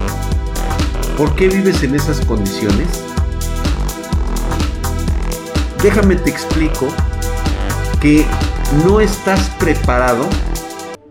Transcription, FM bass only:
0, 0, Header, 1, 2, 480
1, 0, Start_track
1, 0, Key_signature, 1, "minor"
1, 0, Tempo, 476190
1, 1280, Time_signature, 4, 2, 24, 8
1, 11039, End_track
2, 0, Start_track
2, 0, Title_t, "FM bass"
2, 0, Program_c, 0, 39
2, 79, Note_on_c, 0, 31, 104
2, 545, Note_off_c, 0, 31, 0
2, 708, Note_on_c, 0, 28, 97
2, 924, Note_off_c, 0, 28, 0
2, 2000, Note_on_c, 0, 31, 100
2, 2465, Note_off_c, 0, 31, 0
2, 3199, Note_on_c, 0, 28, 101
2, 3665, Note_off_c, 0, 28, 0
2, 4548, Note_on_c, 0, 28, 91
2, 4865, Note_off_c, 0, 28, 0
2, 4878, Note_on_c, 0, 28, 98
2, 5105, Note_off_c, 0, 28, 0
2, 5840, Note_on_c, 0, 31, 104
2, 6305, Note_off_c, 0, 31, 0
2, 7040, Note_on_c, 0, 28, 103
2, 7505, Note_off_c, 0, 28, 0
2, 7760, Note_on_c, 0, 31, 103
2, 8225, Note_off_c, 0, 31, 0
2, 8389, Note_on_c, 0, 28, 96
2, 8605, Note_off_c, 0, 28, 0
2, 9680, Note_on_c, 0, 31, 102
2, 10145, Note_off_c, 0, 31, 0
2, 11039, End_track
0, 0, End_of_file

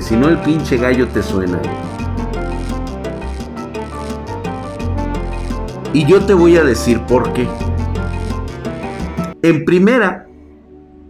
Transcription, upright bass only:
0, 0, Header, 1, 2, 480
1, 0, Start_track
1, 0, Tempo, 350467
1, 1298, Time_signature, 4, 2, 24, 8
1, 12777, End_track
2, 0, Start_track
2, 0, Title_t, "Upright bass"
2, 0, Program_c, 0, 32
2, 92, Note_on_c, 0, 36, 100
2, 541, Note_off_c, 0, 36, 0
2, 577, Note_on_c, 0, 36, 80
2, 801, Note_off_c, 0, 36, 0
2, 818, Note_on_c, 0, 38, 105
2, 1940, Note_off_c, 0, 38, 0
2, 2013, Note_on_c, 0, 31, 90
2, 2685, Note_off_c, 0, 31, 0
2, 2728, Note_on_c, 0, 29, 113
2, 3855, Note_off_c, 0, 29, 0
2, 3930, Note_on_c, 0, 36, 86
2, 4381, Note_off_c, 0, 36, 0
2, 4413, Note_on_c, 0, 36, 81
2, 4639, Note_off_c, 0, 36, 0
2, 4659, Note_on_c, 0, 38, 104
2, 5780, Note_off_c, 0, 38, 0
2, 5850, Note_on_c, 0, 31, 82
2, 6523, Note_off_c, 0, 31, 0
2, 6578, Note_on_c, 0, 29, 112
2, 7699, Note_off_c, 0, 29, 0
2, 7770, Note_on_c, 0, 36, 96
2, 8220, Note_off_c, 0, 36, 0
2, 8263, Note_on_c, 0, 36, 79
2, 8484, Note_off_c, 0, 36, 0
2, 8494, Note_on_c, 0, 38, 111
2, 9617, Note_off_c, 0, 38, 0
2, 9696, Note_on_c, 0, 31, 98
2, 10366, Note_off_c, 0, 31, 0
2, 10414, Note_on_c, 0, 29, 111
2, 11537, Note_off_c, 0, 29, 0
2, 11603, Note_on_c, 0, 36, 90
2, 12056, Note_off_c, 0, 36, 0
2, 12094, Note_on_c, 0, 36, 73
2, 12319, Note_off_c, 0, 36, 0
2, 12333, Note_on_c, 0, 38, 95
2, 12777, Note_off_c, 0, 38, 0
2, 12777, End_track
0, 0, End_of_file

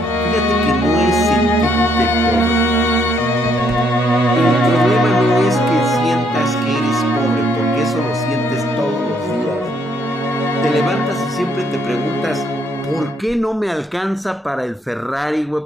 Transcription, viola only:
0, 0, Header, 1, 2, 480
1, 0, Start_track
1, 0, Tempo, 784314
1, 35, Time_signature, 4, 2, 24, 8
1, 3396, Tempo, 814111
1, 5316, Tempo, 891530
1, 7683, End_track
2, 0, Start_track
2, 0, Title_t, "Viola"
2, 0, Program_c, 0, 41
2, 23, Note_on_c, 0, 58, 60
2, 248, Note_off_c, 0, 58, 0
2, 265, Note_on_c, 0, 56, 59
2, 502, Note_on_c, 0, 54, 60
2, 511, Note_off_c, 0, 56, 0
2, 749, Note_on_c, 0, 56, 59
2, 758, Note_off_c, 0, 54, 0
2, 998, Note_on_c, 0, 58, 58
2, 1007, Note_off_c, 0, 56, 0
2, 2423, Note_off_c, 0, 58, 0
2, 2427, Note_on_c, 0, 59, 58
2, 2668, Note_on_c, 0, 61, 55
2, 2677, Note_off_c, 0, 59, 0
2, 2908, Note_on_c, 0, 63, 49
2, 2918, Note_off_c, 0, 61, 0
2, 3396, Note_on_c, 0, 61, 55
2, 3405, Note_off_c, 0, 63, 0
2, 3627, Note_on_c, 0, 59, 49
2, 3636, Note_off_c, 0, 61, 0
2, 3859, Note_off_c, 0, 59, 0
2, 3863, Note_on_c, 0, 61, 53
2, 4104, Note_on_c, 0, 63, 51
2, 4113, Note_off_c, 0, 61, 0
2, 4347, Note_on_c, 0, 61, 50
2, 4356, Note_off_c, 0, 63, 0
2, 4585, Note_off_c, 0, 61, 0
2, 4588, Note_on_c, 0, 61, 49
2, 4830, Note_on_c, 0, 59, 41
2, 4839, Note_off_c, 0, 61, 0
2, 5071, Note_off_c, 0, 59, 0
2, 5074, Note_on_c, 0, 58, 41
2, 5314, Note_on_c, 0, 56, 44
2, 5322, Note_off_c, 0, 58, 0
2, 5541, Note_off_c, 0, 56, 0
2, 5544, Note_on_c, 0, 54, 43
2, 5782, Note_on_c, 0, 58, 42
2, 5790, Note_off_c, 0, 54, 0
2, 6751, Note_on_c, 0, 56, 36
2, 6759, Note_off_c, 0, 58, 0
2, 7603, Note_off_c, 0, 56, 0
2, 7683, End_track
0, 0, End_of_file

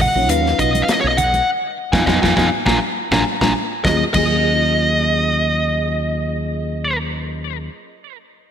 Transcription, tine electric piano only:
0, 0, Header, 1, 2, 480
1, 0, Start_track
1, 0, Key_signature, -6, "minor"
1, 0, Tempo, 592300
1, 1202, Time_signature, 4, 2, 24, 8
1, 6892, End_track
2, 0, Start_track
2, 0, Title_t, "Tine electric piano"
2, 0, Program_c, 0, 4
2, 128, Note_on_c, 0, 63, 53
2, 130, Note_on_c, 0, 61, 53
2, 132, Note_on_c, 0, 54, 62
2, 132, Note_on_c, 0, 65, 57
2, 134, Note_on_c, 0, 73, 60
2, 212, Note_off_c, 0, 63, 0
2, 213, Note_off_c, 0, 61, 0
2, 214, Note_off_c, 0, 54, 0
2, 214, Note_off_c, 0, 65, 0
2, 215, Note_off_c, 0, 73, 0
2, 231, Note_on_c, 0, 61, 64
2, 233, Note_on_c, 0, 54, 69
2, 233, Note_on_c, 0, 63, 69
2, 238, Note_on_c, 0, 71, 86
2, 239, Note_on_c, 0, 65, 60
2, 947, Note_off_c, 0, 61, 0
2, 947, Note_off_c, 0, 63, 0
2, 948, Note_off_c, 0, 54, 0
2, 950, Note_off_c, 0, 65, 0
2, 950, Note_off_c, 0, 71, 0
2, 1580, Note_on_c, 0, 59, 82
2, 1581, Note_on_c, 0, 65, 86
2, 1583, Note_on_c, 0, 63, 80
2, 1648, Note_off_c, 0, 59, 0
2, 1648, Note_off_c, 0, 65, 0
2, 1649, Note_off_c, 0, 63, 0
2, 1689, Note_on_c, 0, 59, 98
2, 1689, Note_on_c, 0, 65, 89
2, 1690, Note_on_c, 0, 63, 93
2, 1768, Note_off_c, 0, 59, 0
2, 1768, Note_off_c, 0, 65, 0
2, 1769, Note_off_c, 0, 63, 0
2, 1816, Note_on_c, 0, 65, 85
2, 1818, Note_on_c, 0, 59, 77
2, 1818, Note_on_c, 0, 63, 70
2, 1885, Note_off_c, 0, 65, 0
2, 1886, Note_off_c, 0, 59, 0
2, 1886, Note_off_c, 0, 63, 0
2, 1933, Note_on_c, 0, 65, 79
2, 1934, Note_on_c, 0, 59, 85
2, 1936, Note_on_c, 0, 63, 83
2, 2010, Note_off_c, 0, 65, 0
2, 2011, Note_off_c, 0, 59, 0
2, 2012, Note_off_c, 0, 63, 0
2, 2171, Note_on_c, 0, 62, 77
2, 2175, Note_on_c, 0, 58, 77
2, 2175, Note_on_c, 0, 65, 76
2, 2249, Note_off_c, 0, 62, 0
2, 2251, Note_off_c, 0, 65, 0
2, 2252, Note_off_c, 0, 58, 0
2, 2536, Note_on_c, 0, 62, 84
2, 2538, Note_on_c, 0, 58, 83
2, 2538, Note_on_c, 0, 65, 76
2, 2606, Note_off_c, 0, 62, 0
2, 2607, Note_off_c, 0, 58, 0
2, 2607, Note_off_c, 0, 65, 0
2, 2775, Note_on_c, 0, 65, 84
2, 2776, Note_on_c, 0, 58, 94
2, 2776, Note_on_c, 0, 62, 96
2, 2845, Note_off_c, 0, 58, 0
2, 2845, Note_off_c, 0, 62, 0
2, 2845, Note_off_c, 0, 65, 0
2, 3117, Note_on_c, 0, 54, 73
2, 3127, Note_on_c, 0, 58, 59
2, 3135, Note_on_c, 0, 61, 68
2, 3142, Note_on_c, 0, 65, 64
2, 3152, Note_on_c, 0, 68, 78
2, 3259, Note_off_c, 0, 54, 0
2, 3265, Note_off_c, 0, 58, 0
2, 3269, Note_off_c, 0, 61, 0
2, 3272, Note_off_c, 0, 65, 0
2, 3278, Note_off_c, 0, 68, 0
2, 3345, Note_on_c, 0, 54, 81
2, 3358, Note_on_c, 0, 58, 68
2, 3363, Note_on_c, 0, 61, 63
2, 3373, Note_on_c, 0, 65, 73
2, 3378, Note_on_c, 0, 68, 90
2, 6218, Note_off_c, 0, 54, 0
2, 6225, Note_off_c, 0, 58, 0
2, 6227, Note_off_c, 0, 61, 0
2, 6232, Note_off_c, 0, 65, 0
2, 6234, Note_off_c, 0, 68, 0
2, 6892, End_track
0, 0, End_of_file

